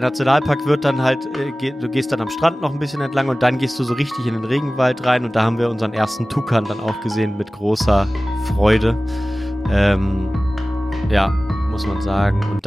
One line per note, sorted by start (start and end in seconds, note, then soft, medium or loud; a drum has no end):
0.00 4.07 C#3 medium
0.00 0.25 E3 medium
0.00 0.25 G#3 medium
0.00 4.07 A#3 medium
0.00 4.07 D#4 medium
0.42 4.08 F#3 medium
0.42 7.64 B3 medium
0.42 0.85 B5 medium
0.89 2.23 A#5 medium
1.35 finger snap loud
2.27 2.92 B5 loud
2.96 3.85 C#6 medium
3.19 finger snap loud
3.88 4.10 D#6 medium
4.11 7.64 C#3 medium
4.11 7.64 E3 medium
4.11 7.64 G#3 medium
4.11 5.94 D#4 medium
4.11 4.55 C#6 loud
4.57 5.92 B5 medium
5.04 finger snap loud
5.96 7.64 E4 medium
5.96 6.61 C#6 loud
6.65 6.87 B5 medium
6.65 open hi-hat soft
6.88 7.10 A#5 medium
6.88 finger snap loud
7.11 7.33 G#5 medium
7.80 8.47 B1 loud
7.80 12.59 C#3 medium
7.80 11.46 F#3 medium
7.80 11.46 A#3 medium
7.80 12.59 B3 medium
7.80 12.59 D#4 medium
7.80 8.24 B5 loud
7.80 kick loud
7.80 crash medium
8.15 cross-stick medium
8.27 9.61 A#5 medium
8.50 9.61 B1 loud
8.50 kick loud
8.73 finger snap loud
9.65 10.32 B1 loud
9.65 10.30 B5 loud
9.65 kick loud
10.34 11.01 B1 loud
10.34 11.23 C#6 medium
10.34 kick loud
10.58 finger snap loud
10.92 cross-stick medium
11.03 11.26 B1 loud
11.03 kick loud
11.27 11.49 B1 loud
11.27 11.49 D#6 medium
11.27 kick medium
11.50 11.97 C#2 loud
11.50 12.59 E3 medium
11.50 12.59 G#3 medium
11.50 11.93 C#6 loud
11.50 kick loud
11.84 cross-stick medium
11.96 12.18 B1 loud
11.96 12.59 B5 medium
12.19 12.59 G#2 loud
12.19 kick loud
12.42 finger snap loud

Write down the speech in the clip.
Nationalpark wird dann halt, äh, geh, du gehst dann am Strand noch ein bisschen entlang und dann gehst du so richtig in den Regenwald rein und da haben wir unseren ersten Tukan dann auch gesehen mit großer Freude. Ähm, ja, muss man sagen. Und